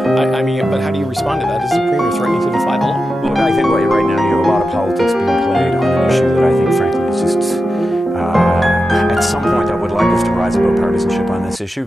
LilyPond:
<<
  \new Staff \with { instrumentName = "Grand piano" } { \time 3/4 \key f \minor \tempo 4 = 109 ees''4 e''4 f''16 g''16 aes''16 g''16 | f''8 des'''8 c'''8 bes''8 aes''4 | g''8 des'''8 c'''8 bes''8 aes''4 | bes'8 g''8 f''8 ees''16 des''16 c''8 g'8 |
g'4 f'4 r4 | <c'' aes'' c'''>8 <aes'' aes'''>8 <g'' g'''>8 <f'' f'''>8 <ees'' ees'''>4 | <des'' bes'' des'''>2~ <des'' bes'' des'''>8 r8 | }
  \new Staff \with { instrumentName = "Grand piano" } { \time 3/4 \key f \minor <c c' g'>4 g,4 c,4 | f16 f'16 c'16 aes16 f16 f'16 c'16 aes16 des16 f'16 des'16 aes16 | e16 g'16 c'16 g'16 e16 c'16 g'16 c'16 f16 f'16 c'16 f'16 | bes16 g'16 des'16 bes16 c16 f'16 c'16 aes16 c16 c'16 bes16 g16 |
f16 f'16 c'16 aes16 f16 f'16 c'16 aes16 f16 f'16 c'16 aes16 | <f,, f,>4 <f aes aes'>4 <f aes aes'>4 | <bes,, bes,>4 <g bes g'>4 <g bes g'>4 | }
>>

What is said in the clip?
I, I mean, but how do you respond to that? Is the premier threatening to defy the law? Look, I think right now you have a lot of politics being played on an issue that I think, frankly, is just uh, at some point, I would like us to rise above partisanship on this issue